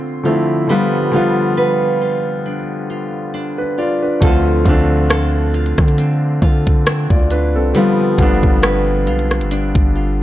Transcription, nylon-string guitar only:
Already playing: D3 C4 F4 A4
0.25 F4
0.69 G3 B4
1.13 F4
1.57 B4
2.02 F4
2.46 D4
2.90 F4
3.34 D4
3.78 F4
4.22 D3 A4
4.66 F4
5.10 A4
5.54 F4
5.98 C4
6.43 F4
6.87 C4
7.31 F4
7.75 G3 B4
8.19 F4
8.63 B4
9.07 F4
9.51 D4
9.95 F4

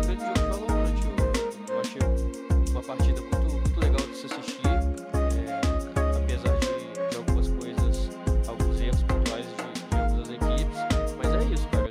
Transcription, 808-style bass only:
Already playing: G1
0.36 G#1
0.69 G#1
1.18 G#1
2.01 A#1
2.50 C2
3.00 C2
3.32 A#1
3.82 C2
4.64 C#2
5.14 C2
5.63 C#2
5.96 C#2
6.46 C#2
7.28 F1
7.78 G1
8.27 G1
8.60 F1
9.10 G1
9.92 G#1
10.41 G1
10.91 G#1
11.24 G#1
11.73 G#1

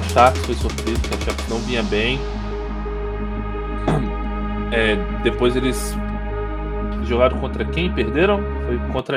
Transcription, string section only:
Already playing: C#3 F#3 D#4
1.47 G#3 D#4 G#4
6.99 C#3 D#4

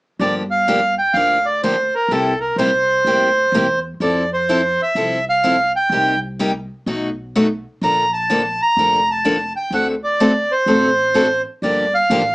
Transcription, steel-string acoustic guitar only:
0.20 D3 F3 A#3 D4 G4
0.68 D3 F3 A#3 D4 G4
1.16 D3 F3 A#3 D4 G4
1.63 D3 F3 A#3 D4 G4
2.11 C3 G3 A#3 E4 G4
2.58 C3 G3 A#3 E4 G4
3.06 C3 G3 A#3 E4 G4
3.54 C3 G3 A#3 E4 G4
4.01 F3 C4 E4 A4
4.49 F3 C4 E4 A4
4.96 F3 C4 E4 A4
5.44 F3 C4 E4 A4
5.92 C3 G3 A#3 D#4 G4
6.39 C3 G3 A#3 D#4 G4
6.87 B2 F#3 A3 D#4 F#4
7.35 B2 F#3 A3 D#4 F#4
7.83 D3 F3 A#3 D4 A4
8.30 D3 F3 A#3 D4 A4
8.78 D3 F3 A#3 D4 A4
9.25 D3 F3 A#3 D4 A4
9.72 D3 A3 C4 F#4 A4
10.20 D3 A3 C4 F#4 A4
10.67 D3 A3 C4 F#4 A4
11.14 D3 A3 C4 F#4 A4
11.63 D3 F3 A#3 D4 G4
12.11 D3 F3 A#3 D4 G4

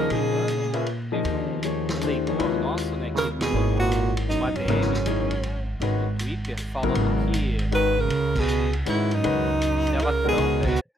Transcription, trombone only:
Already playing: C#3
0.11 C#3
3.15 C#3
3.40 B2
3.77 A#2
4.27 F#2
4.53 F#2
7.73 D#3
7.98 C#3
8.36 B2
8.88 G#2
9.14 F#2
10.02 C#3
10.26 B2
10.65 B2

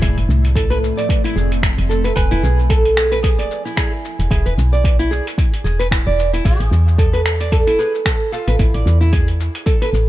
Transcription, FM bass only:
0.02 F1
0.17 F1
0.29 C2
1.36 F1
1.78 F1
2.17 E1
2.32 E1
2.44 B1
3.39 D1
4.19 E1
4.31 E1
4.46 E1
4.58 B1
5.64 E1
6.07 E1
6.45 A1
6.60 A1
6.71 E2
7.67 E1
8.48 A1
8.59 A1
8.74 A1
8.86 E2
9.93 A1

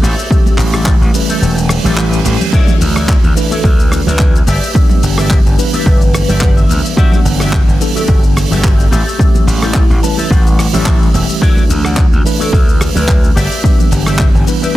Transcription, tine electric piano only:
0.30 E3 G3 A3 C#4 G4
1.13 E3 G3 A3 C#4 B4
1.84 E3 G3 A3 C#4 G4
2.24 E3 G3 A3 C#4 G4
2.52 E3 A3 D4 F#4
3.35 E3 A3 D4 B4
4.74 E3 G3 B3 D4 G4
5.57 E3 G3 B3 D4 B4
6.96 E3 G3 B3 D4 F#5
7.80 E3 G3 B3 D4 A4
9.19 E3 G3 A3 C#4 G4
10.02 E3 G3 A3 C#4 B4
10.73 E3 G3 A3 C#4 G4
11.14 E3 G3 A3 C#4 G4
11.41 E3 A3 D4 F#4
12.24 E3 A3 D4 B4
13.63 E3 G3 B3 D4 G4
14.46 E3 G3 B3 D4 B4

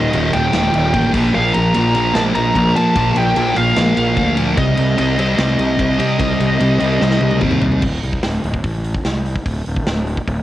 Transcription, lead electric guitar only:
Already playing: D#5
0.33 G5
1.35 F5
1.53 A#5
1.94 A#5
2.15 A5
2.35 A#5
2.76 A5
3.17 G5
3.57 F5
4.58 D#5
4.99 D#5
5.20 D#5

